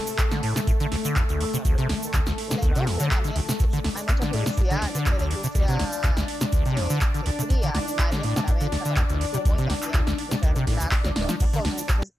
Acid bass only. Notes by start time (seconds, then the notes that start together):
0.32 D3
0.43 A2
0.56 C3
0.67 A2
0.80 D3
0.92 D2
1.05 D3
1.16 D2
1.29 D2
1.41 F2
1.54 C3
1.65 D2
1.78 C3
1.89 D2
2.14 D2
2.27 D2
2.51 C3
2.63 D2
2.76 C3
2.87 E2
3.00 D3
3.24 D3
3.36 D2
3.49 C3
3.60 D2
3.73 D3
3.85 D2
4.22 D3
4.33 A2
4.46 C3
4.58 A2
4.71 D3
4.82 D2
4.95 D3
5.06 D2
5.19 D2
5.31 F2
5.44 C3
5.55 D2
5.68 C3
5.80 D2
6.04 D2
6.17 D2
6.41 C3
6.53 D2
6.66 C3
6.77 E2
6.90 D3
7.14 D3
7.26 D2
7.39 C3
7.50 D2
7.63 D3
7.75 D2
8.12 D3
8.24 A2
8.36 C3
8.48 A2
8.61 D3
8.72 D2
8.85 D3
8.97 D2
9.10 D2
9.21 F2
9.34 C3
9.45 D2
9.58 C3
9.70 D2
9.94 D2
10.07 D2
10.32 C3
10.43 D2
10.56 C3
10.67 A2
10.80 D2
11.05 D2
11.16 D1
11.29 F3
11.40 D2
11.53 D3
11.65 D2